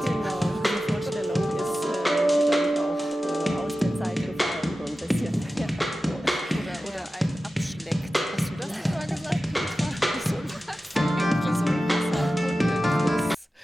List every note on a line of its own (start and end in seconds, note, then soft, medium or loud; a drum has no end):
0.00 1.11 D4 medium
0.00 1.58 F4 loud
0.00 1.35 G4 medium
0.00 0.41 A4 medium
0.07 0.40 G1 loud
0.07 kick medium
0.07 closed hi-hat medium
0.30 closed hi-hat medium
0.42 0.64 G1 loud
0.42 1.11 A4 medium
0.42 kick medium
0.42 closed hi-hat medium
0.65 snare loud
0.65 clap medium
0.65 closed hi-hat medium
0.77 closed hi-hat medium
0.89 1.11 G1 loud
0.89 kick loud
0.89 closed hi-hat medium
1.12 2.99 A4 medium
1.12 closed hi-hat medium
1.24 closed hi-hat medium
1.35 1.58 G1 loud
1.35 2.76 G4 medium
1.35 kick loud
1.35 closed hi-hat medium
1.43 closed hi-hat medium
1.51 closed hi-hat medium
1.59 1.89 F4 medium
1.59 closed hi-hat medium
1.67 closed hi-hat medium
1.74 closed hi-hat medium
1.82 2.35 E4 medium
1.82 closed hi-hat medium
1.94 closed hi-hat medium
2.06 4.86 D4 medium
2.06 snare medium
2.06 clap medium
2.17 closed hi-hat medium
2.29 4.81 F4 medium
2.29 closed hi-hat medium
2.29 open hi-hat medium
2.35 closed hi-hat medium
2.41 closed hi-hat medium
2.47 closed hi-hat medium
2.53 snare loud
2.53 clap medium
2.53 closed hi-hat medium
2.64 closed hi-hat medium
2.76 3.22 G4 medium
2.76 closed hi-hat medium
2.99 5.19 A4 medium
2.99 closed hi-hat medium
3.11 closed hi-hat medium
3.23 5.58 G4 medium
3.23 closed hi-hat medium
3.29 closed hi-hat medium
3.35 closed hi-hat medium
3.40 closed hi-hat medium
3.46 3.80 D2 loud
3.46 kick loud
3.46 closed hi-hat medium
3.58 closed hi-hat medium
3.70 closed hi-hat medium
3.81 4.15 A2 loud
3.81 kick medium
3.81 closed hi-hat medium
4.05 closed hi-hat medium
4.16 4.62 D2 loud
4.16 kick medium
4.16 closed hi-hat medium
4.40 snare loud
4.40 clap medium
4.40 closed hi-hat medium
4.52 closed hi-hat medium
4.63 5.00 D2 loud
4.63 kick loud
4.63 closed hi-hat medium
4.87 closed hi-hat medium
4.99 5.10 F2 loud
4.99 closed hi-hat medium
5.10 5.33 A2 loud
5.10 kick medium
5.10 closed hi-hat medium
5.18 closed hi-hat medium
5.26 closed hi-hat medium
5.34 5.56 D2 loud
5.34 closed hi-hat medium
5.42 closed hi-hat medium
5.50 closed hi-hat medium
5.57 6.02 D2 loud
5.57 kick medium
5.57 closed hi-hat medium
5.69 kick medium
5.69 closed hi-hat medium
5.81 snare medium
5.81 clap medium
5.92 closed hi-hat medium
6.04 6.27 D2 loud
6.04 kick medium
6.04 closed hi-hat medium
6.28 snare loud
6.28 clap medium
6.28 closed hi-hat medium
6.39 closed hi-hat medium
6.51 6.96 D2 loud
6.51 kick loud
6.51 closed hi-hat medium
6.75 closed hi-hat medium
6.86 closed hi-hat medium
6.98 closed hi-hat medium
7.06 closed hi-hat medium
7.14 closed hi-hat medium
7.21 7.55 G1 loud
7.21 kick loud
7.21 closed hi-hat medium
7.29 closed hi-hat medium
7.37 closed hi-hat medium
7.45 closed hi-hat medium
7.56 7.90 G1 loud
7.56 kick medium
7.56 closed hi-hat medium
7.80 closed hi-hat medium
7.92 8.14 G1 loud
7.92 kick medium
7.92 closed hi-hat medium
8.15 snare loud
8.15 clap loud
8.15 closed hi-hat medium
8.27 closed hi-hat medium
8.38 8.61 G1 loud
8.38 kick loud
8.38 closed hi-hat medium
8.62 closed hi-hat medium
8.74 closed hi-hat medium
8.85 9.08 G1 loud
8.85 kick loud
8.85 closed hi-hat medium
8.93 closed hi-hat medium
9.01 closed hi-hat medium
9.09 9.31 G1 loud
9.09 closed hi-hat medium
9.17 closed hi-hat medium
9.24 closed hi-hat medium
9.32 9.57 G1 loud
9.32 kick medium
9.32 closed hi-hat medium
9.44 kick medium
9.44 closed hi-hat medium
9.56 9.69 G2 loud
9.56 snare medium
9.56 clap medium
9.67 9.78 G1 medium
9.67 closed hi-hat medium
9.79 10.24 A#1 loud
9.79 kick medium
9.79 closed hi-hat medium
9.79 open hi-hat medium
9.85 closed hi-hat medium
9.91 closed hi-hat medium
9.97 closed hi-hat medium
10.03 snare loud
10.03 clap loud
10.03 closed hi-hat medium
10.14 closed hi-hat medium
10.26 10.93 G1 loud
10.26 kick loud
10.26 closed hi-hat medium
10.49 closed hi-hat medium
10.61 closed hi-hat medium
10.73 closed hi-hat medium
10.79 closed hi-hat medium
10.85 closed hi-hat medium
10.91 closed hi-hat medium
10.95 11.30 D2 loud
10.95 11.30 D3 medium
10.95 11.30 F3 medium
10.95 11.19 A3 medium
10.95 12.83 F4 loud
10.95 11.19 F4 loud
10.95 kick loud
10.95 closed hi-hat medium
11.08 closed hi-hat medium
11.20 12.60 G4 medium
11.20 closed hi-hat medium
11.31 11.65 A2 loud
11.31 11.65 D3 medium
11.31 11.65 F3 medium
11.31 11.54 A3 medium
11.31 11.54 F4 medium
11.31 kick medium
11.31 closed hi-hat medium
11.55 closed hi-hat medium
11.66 12.12 D2 loud
11.66 12.11 D3 medium
11.66 12.12 F3 medium
11.66 11.96 A3 medium
11.66 11.97 F4 medium
11.66 12.37 A4 medium
11.66 kick medium
11.66 closed hi-hat medium
11.90 snare loud
11.90 clap medium
11.90 closed hi-hat medium
12.02 closed hi-hat medium
12.12 12.50 D2 loud
12.12 12.82 D3 medium
12.12 12.82 F3 medium
12.12 12.58 A3 medium
12.12 12.58 F4 medium
12.12 kick loud
12.12 closed hi-hat medium
12.37 13.35 A4 medium
12.37 closed hi-hat medium
12.49 12.60 F2 loud
12.49 closed hi-hat medium
12.60 12.83 A2 loud
12.60 13.35 G4 medium
12.60 kick medium
12.60 closed hi-hat medium
12.68 closed hi-hat medium
12.76 closed hi-hat medium
12.83 13.06 D2 loud
12.83 13.35 D3 loud
12.83 13.35 F3 medium
12.83 13.28 A3 medium
12.83 13.13 F4 loud
12.83 13.28 F4 loud
12.83 closed hi-hat medium
12.92 closed hi-hat medium
12.99 closed hi-hat medium
13.07 13.35 D2 loud
13.07 13.35 E4 medium
13.07 kick medium
13.07 closed hi-hat medium
13.19 kick medium
13.19 closed hi-hat medium
13.31 13.35 D4 medium
13.31 snare medium
13.31 clap medium